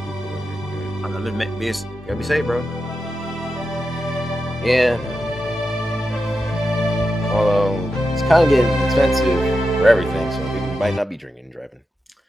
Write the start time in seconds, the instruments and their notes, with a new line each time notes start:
Already playing: double bass section G1, cello section G2, harp G2 G3 B3 G4 G5, viola section F#4, violin section G5 B5 D6
0.04 harp D5
0.23 harp G4
0.41 harp B3
0.60 harp D3
0.80 harp B3
0.98 harp G4
1.16 harp D5
1.33 harp G5
1.52 harp D5
1.71 harp G4, viola section G4
1.90 harp B3
2.08 double bass section E1, timpani E2, cello section E2, harp E2, viola section B4, violin section G5 B5 D6
2.29 harp B3
2.49 harp G4
2.68 harp E5
2.86 viola section E5, harp G5
3.06 harp E5
3.24 harp G4
3.43 harp B3
3.59 harp B2, viola section D5
3.78 harp B3
3.97 harp G4
4.15 harp E5
4.33 harp G5
4.50 harp E5
4.68 harp G4, viola section C5
4.87 harp B3
5.03 double bass section A1, cello section A2, harp A2, viola section D5, violin section E5 A5
5.24 harp A3
5.42 harp E4
5.60 harp E5
5.79 harp A4
5.96 harp E5
6.13 harp E4, viola section C5
6.32 harp A3
6.50 harp E3, viola section D5
6.68 harp A3
6.85 harp E4
7.03 harp E5
7.21 harp A4, viola section D5
7.38 harp E5
7.56 harp E4
7.74 harp A3
7.91 double bass section C2, cello section C3, harp C3, viola section C5, violin section E5 G5 C6
8.11 harp C4
8.28 harp G4
8.47 harp E5
8.64 harp G5
8.83 harp E5
9.01 harp G4
9.18 harp C4
9.36 harp G3, viola section A4
9.53 harp C4
9.72 harp G4
9.89 harp E5
10.07 viola section G4, violin section E5 G5 C6, harp G5
10.25 harp E5
10.44 harp G4
10.62 harp C4
10.81 double bass section G1, harp G2, cello section G2, viola section G4, violin section G5 B5 D6